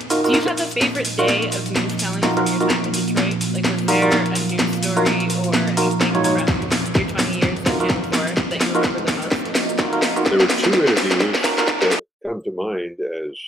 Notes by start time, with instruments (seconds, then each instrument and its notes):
Already playing: ambient pad A#3 F4 F#4 D#5
0.01 closed hi-hat
0.10 synth stab D#4 F4 F#4 A#4, open hi-hat, shaker
0.24 synth stab D#4 F4 F#4 A#4, closed hi-hat, shaker
0.34 snare, closed hi-hat, shaker
0.48 closed hi-hat
0.57 snare, open hi-hat, shaker
0.71 closed hi-hat, shaker
0.81 snare, closed hi-hat, shaker
0.95 closed hi-hat
1.04 open hi-hat, shaker
1.19 synth stab D#4 F4 F#4 A#4, closed hi-hat, shaker
1.28 snare, closed hi-hat, shaker
1.42 closed hi-hat
1.52 open hi-hat, shaker
1.66 closed hi-hat, shaker
1.76 snare, closed hi-hat, shaker
1.90 snare, closed hi-hat
1.99 open hi-hat, shaker
2.13 closed hi-hat, shaker
2.23 synth stab D#4 F4 F#4 A#4, snare, closed hi-hat, shaker
2.37 synth stab D#4 F4 F#4 A#4, closed hi-hat
2.46 open hi-hat, shaker
2.60 synth stab D#4 F4 F#4 A#4, closed hi-hat, shaker
2.70 ambient pad F5, snare, closed hi-hat, shaker
2.84 closed hi-hat
2.94 open hi-hat, shaker
3.08 closed hi-hat, shaker
3.16 snare, closed hi-hat, shaker
3.31 closed hi-hat
3.41 open hi-hat, shaker
3.55 closed hi-hat, shaker
3.64 snare, closed hi-hat, shaker
3.79 closed hi-hat
3.88 synth stab D#4 F4 F#4 A#4, open hi-hat, shaker
4.02 synth stab D#4 F4 F#4 A#4, closed hi-hat, shaker
4.11 snare, closed hi-hat, shaker
4.26 closed hi-hat
4.35 snare, open hi-hat, shaker
4.49 closed hi-hat, shaker
4.59 snare, closed hi-hat, shaker
4.73 closed hi-hat
4.83 open hi-hat, shaker
4.97 synth stab D#4 F4 F#4 A#4, closed hi-hat, shaker
5.06 snare, closed hi-hat, shaker
5.20 closed hi-hat
5.30 open hi-hat, shaker
5.44 closed hi-hat, shaker
5.54 snare, closed hi-hat, shaker
5.67 snare, closed hi-hat
5.77 synth stab D#4 F4 F#4 A#4, open hi-hat, shaker
5.91 closed hi-hat, shaker
6.01 snare, closed hi-hat, shaker
6.15 synth stab D#4 F4 F#4 C#5, closed hi-hat
6.24 synth stab D#4 F4 F#4 C#5, open hi-hat, shaker
6.38 closed hi-hat, shaker
6.48 ambient pad D#5, kick, snare, closed hi-hat, riser, shaker
6.62 closed hi-hat
6.71 snare, open hi-hat, shaker
6.86 closed hi-hat, shaker
6.95 kick, snare, closed hi-hat, shaker
7.09 closed hi-hat
7.18 snare, open hi-hat, shaker
7.33 closed hi-hat, shaker
7.42 kick, snare, closed hi-hat, shaker
7.56 closed hi-hat
7.66 synth stab D#4 F4 F#4 A#4, kick, snare, open hi-hat, shaker
7.80 synth stab D#4 F4 F#4 A#4, closed hi-hat, shaker
7.90 kick, snare, closed hi-hat, shaker
8.04 closed hi-hat
8.13 snare, open hi-hat, shaker
8.27 closed hi-hat, shaker
8.37 kick, snare, closed hi-hat, shaker
8.51 closed hi-hat
8.61 snare, open hi-hat, shaker
8.75 synth stab D#4 F4 F#4 A#4, closed hi-hat, shaker
8.83 kick, snare, closed hi-hat, shaker
8.98 closed hi-hat
9.08 kick, snare, open hi-hat, shaker
9.22 closed hi-hat, shaker
9.31 kick, snare, closed hi-hat, shaker
9.45 snare, closed hi-hat
9.55 snare, open hi-hat, shaker
9.69 closed hi-hat, shaker
9.78 synth stab D#4 F4 F#4 A#4, kick, snare, closed hi-hat, shaker
9.93 synth stab D#4 F4 F#4 A#4, closed hi-hat
10.02 snare, open hi-hat, shaker
10.16 synth stab D#4 F4 F#4 A#4, closed hi-hat, shaker
10.26 ambient pad G#5, kick, snare, closed hi-hat, shaker
10.40 snare, closed hi-hat
10.49 snare, open hi-hat, shaker
10.64 snare, shaker
10.73 kick, snare, closed hi-hat, shaker
10.87 snare, closed hi-hat
10.97 snare, open hi-hat, shaker
11.11 snare, closed hi-hat, shaker
11.20 kick, snare, closed hi-hat, shaker
11.34 snare, closed hi-hat
11.44 synth stab D#4 F4 F#4 A#4, kick, snare, open hi-hat, shaker
11.58 synth stab D#4 F4 F#4 A#4, snare, closed hi-hat, shaker
11.68 kick, snare, closed hi-hat, shaker
11.82 snare, closed hi-hat
11.91 snare, open hi-hat, shaker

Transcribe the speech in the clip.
Do you So- have a favorite day of news telling from your time in Detroit? Like, was there a news story or anything Mm. from your 20 years at Channel 4 that you remember the most? there were two interviews that come to mind as